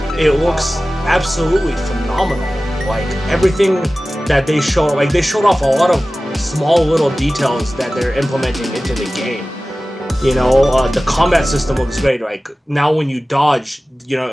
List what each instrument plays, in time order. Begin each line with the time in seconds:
Already playing: detuned saw bass E1, supersaw synth E4 G4 B4 D5 F#5
0.00 grand piano D4 F#4 G4
0.09 grand piano E3 D4 F#4 G4, synth bell E6, riser
0.21 synth bell E6
0.41 grand piano E3 D4 F#4 G4
0.63 synth bell D6
0.71 grand piano E3 D4 F#4 G4
1.25 synth bell E6
1.34 grand piano E3 D4 F#4 G4
1.45 grand piano E3 D4 F#4 G4
1.56 synth bell G6
1.66 grand piano E3 D4 F#4 G4
1.75 detuned saw bass G1, grand piano G3 F#4 A4 B4, supersaw synth B3 G4 A4 D5 F#5
2.08 grand piano G3 F#4 A4 B4
2.18 synth bell B6
2.30 synth bell B6
2.38 grand piano G3 F#4 A4 B4
2.81 synth bell B6
3.00 grand piano G3 F#4 A4 B4
3.12 grand piano G3 F#4 A4 B4
3.33 grand piano G3 F#4 A4 B4
3.42 detuned saw bass D1, grand piano D3 D4 F#4 C5, supersaw synth A3 D4 F#4 D5, synth bell E6, kick, snare, closed hi-hat, riser
3.54 synth bell E6
3.64 closed hi-hat
3.74 grand piano D3 D4 F#4 C5, supersaw synth A3 D4 F#4 C5 D5
3.85 kick, snare, closed hi-hat
3.96 synth bell D6, closed hi-hat
4.05 grand piano D3 D4 F#4 C5, closed hi-hat
4.09 closed hi-hat
4.13 closed hi-hat
4.26 kick, snare, closed hi-hat
4.47 closed hi-hat
4.59 synth bell E6
4.67 grand piano D3 D4 F#4 C5, kick, snare, closed hi-hat
4.78 grand piano D3 D4 F#4 C5
4.89 closed hi-hat
4.99 grand piano D3 D4 F#4 C5
5.09 detuned saw bass A1, grand piano A3 B4 C5, supersaw synth C4 B4, synth bell A6, kick, snare, closed hi-hat
5.31 closed hi-hat
5.41 grand piano A3 G4 B4 C5 D5, supersaw synth A3 C4 G4 B4 D5
5.51 kick, snare, closed hi-hat
5.63 synth bell G6, closed hi-hat
5.71 grand piano A3 G4 B4 C5 D5, closed hi-hat
5.76 closed hi-hat
5.79 closed hi-hat
5.93 kick, snare, closed hi-hat
6.14 closed hi-hat
6.33 grand piano A3 G4 B4 C5 D5, kick, snare, closed hi-hat
6.45 grand piano E3 D4 F#4 G4
6.56 detuned saw bass E1, closed hi-hat
6.66 grand piano E3 D4 F#4 G4
6.75 grand piano E3 D4 G4, supersaw synth G3 E4 F#4 B4 D5, synth bell E6, kick, snare, closed hi-hat
6.88 synth bell E6
6.97 snare, closed hi-hat
7.08 grand piano E3 D4 F#4 G4, supersaw synth G3 E4 F#4 B4 D5
7.18 kick, snare, closed hi-hat
7.29 synth bell D6, closed hi-hat
7.38 grand piano E3 D4 F#4 G4, snare, closed hi-hat
7.43 closed hi-hat
7.46 closed hi-hat
7.60 kick, snare, closed hi-hat
7.81 snare, closed hi-hat
7.92 synth bell E6
8.00 grand piano E3 D4 F#4 G4, kick, snare, closed hi-hat
8.12 grand piano E3 D4 F#4 G4
8.22 synth bell G6, snare, closed hi-hat
8.33 grand piano E3 D4 F#4 G4
8.42 detuned saw bass G1, grand piano G3 F#4 A4 B4, supersaw synth A3 D5, kick, snare, closed hi-hat
8.54 snare
8.64 snare, closed hi-hat
8.74 grand piano G3 F#4 A4 B4, supersaw synth A3 F#4 G4 B4 D5, snare
8.85 synth bell B6, kick, snare, closed hi-hat
8.96 synth bell B6, snare, closed hi-hat
9.05 grand piano G3 F#4 A4 B4, snare, closed hi-hat
9.10 closed hi-hat
9.13 closed hi-hat
9.17 snare
9.67 grand piano G3 F#4 A4 B4
9.79 grand piano G3 F#4 A4 B4
10.00 grand piano G3 F#4 A4 B4
10.09 detuned saw bass D1, grand piano D3 D4 F#4, supersaw synth A3 D4 F#4 C5 D5, synth bell E6, kick, closed hi-hat, crash, impact
10.22 synth bell E6
10.31 closed hi-hat
10.41 grand piano D3 D4 F#4 C5, supersaw synth A3 D4 F#4 C5 D5
10.52 closed hi-hat
10.63 synth bell D6
10.72 grand piano D3 D4 F#4 C5, closed hi-hat
10.78 closed hi-hat
10.93 snare, closed hi-hat
11.14 closed hi-hat
11.26 synth bell E6
11.34 grand piano D3 D4 F#4 C5, closed hi-hat
11.46 grand piano D3 D4 F#4 C5, supersaw synth A3 D4 F#4 C5 D5
11.56 closed hi-hat
11.66 grand piano D3 D4 F#4 C5
11.76 detuned saw bass A1, grand piano A3 G4 B4 C5 D5, supersaw synth A3 C4 G4 B4 D5, synth bell A6, kick, closed hi-hat
11.98 snare, closed hi-hat